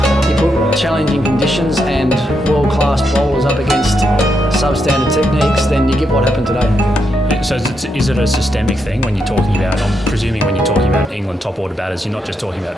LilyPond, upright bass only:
\new Staff \with { instrumentName = "Upright bass" } { \clef bass \time 4/4 \key gis \minor \tempo 4 = 174 cis,4. gis,,4. gis,,4~ | gis,,4. dis,4. cis,4~ | cis,4. cis,4 ais,,8 gis,,4~ | gis,,4. dis,4. cis,4~ |
cis,4. gis,,4 fis,,8 gis,,4~ | gis,,4. dis,4. cis,4~ | cis,4. gis,,4. gis,,4~ | gis,,4. dis,4. cis,4 | }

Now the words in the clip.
you put challenging conditions and world class bowlers up against substandard techniques, then you get what happened today. So is it, is it a systemic thing when you're talking about? I'm presuming when you're talking about England top order batters, you're not just talking about